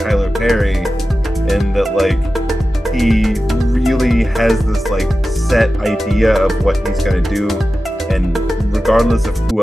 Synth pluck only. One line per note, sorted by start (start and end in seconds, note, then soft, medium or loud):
0.10 0.18 E4 medium
0.35 0.49 E4 medium
0.50 0.59 A4 loud
0.75 0.85 D5 medium
0.85 0.98 B4 medium
1.10 1.18 G4 medium
1.25 1.34 A4 medium
1.50 1.59 E4 medium
1.60 1.73 G4 loud
1.86 1.98 E5 loud
2.00 2.10 B4 medium
2.10 2.18 E4 medium
2.36 2.49 E4 medium
2.50 2.59 A4 medium
2.75 2.85 D5 medium
2.86 2.98 B4 medium
3.11 3.18 G4 medium
3.25 3.35 A4 medium
3.50 3.60 E4 medium
3.61 3.73 G4 loud
3.86 3.98 E5 loud
4.00 4.10 B4 medium
4.11 4.18 E4 medium
4.36 4.49 E4 medium
4.50 4.60 A4 loud
4.75 4.85 D5 medium
4.86 4.98 B4 medium
5.11 5.18 G4 medium
5.25 5.35 A4 medium
5.50 5.59 E4 medium
5.61 5.73 G4 loud
5.86 5.98 E5 loud
6.00 6.10 B4 medium
6.11 6.18 E4 medium
6.36 6.49 E4 medium
6.50 6.59 A4 loud
6.75 6.85 D5 medium
6.86 6.98 B4 medium
7.11 7.18 G4 medium
7.25 7.34 A4 medium
7.50 7.59 E4 medium
7.60 7.73 G4 loud
7.85 7.98 E5 loud
8.00 8.10 B4 medium
8.10 8.18 E4 medium
8.35 8.49 E4 medium
8.49 8.59 A4 loud
8.74 8.85 D5 medium
8.85 8.98 B4 medium
9.10 9.18 G4 medium
9.24 9.34 A4 medium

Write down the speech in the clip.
Tyler Perry in that like he really has this like set idea of what he's going to do and regardless of who